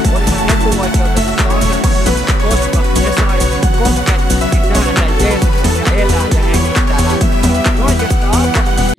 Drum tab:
CC |----------------|x---------------|----------------|----------------|
HH |xxoxxxoxxxoxxxo-|xxoxxxoxxxo-xxo-|xxoxxxoxxxo-xxo-|xxoxxxoxxxoxxxo-|
SH |xxxxxxxxx-xxxxxx|x-xxx-xxx-xxx-xx|x-xxx-xxx-xxx-xx|x-xxx-xxx-xxx-xx|
CP |----x-------x---|----x-------x---|----x-------x---|----x-------x---|
T2 |o-o---------o---|o-o-------------|o-o-------------|o-o-------------|
BD |o-o-o---o---o---|o---o---o---o---|o---o---o---o---|o---o---o---o---|

CC |----------------|
HH |xxoxxxoxxxoxxxox|
SH |x-xxx-xxx-xxx-xx|
CP |----x-------x---|
T2 |o-o-------------|
BD |o---o---o---o---|